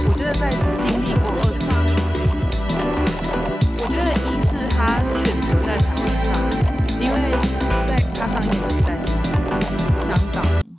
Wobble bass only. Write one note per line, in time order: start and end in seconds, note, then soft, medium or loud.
0.00 0.21 D2 loud
0.24 0.32 E1 loud
0.51 0.76 E1 loud
0.79 1.03 G1 loud
1.06 1.14 E1 loud
1.16 1.42 A1 loud
1.60 1.69 E1 medium
2.15 2.39 D2 loud
2.42 2.51 E1 medium
2.69 2.94 E1 loud
2.97 3.05 D2 loud
3.07 3.48 E1 loud
3.61 3.87 A1 loud
3.89 4.30 C2 loud
4.33 4.58 G1 loud
4.60 4.69 A1 loud
4.88 5.12 A1 loud
5.15 5.40 C2 medium
5.42 5.51 A1 loud
5.52 5.78 D2 loud
5.97 6.05 A1 loud
6.51 6.76 G1 loud
6.79 6.87 A1 medium
6.88 7.14 A1 loud
7.16 7.58 C2 loud
7.60 7.69 C2 medium
7.98 8.23 E1 loud
8.25 8.67 G1 loud
8.69 8.94 D2 loud
8.97 9.05 E1 medium
9.24 9.49 E1 loud
9.51 9.76 G1 loud
9.78 9.87 E1 loud
9.89 10.14 A1 loud
10.33 10.42 E1 loud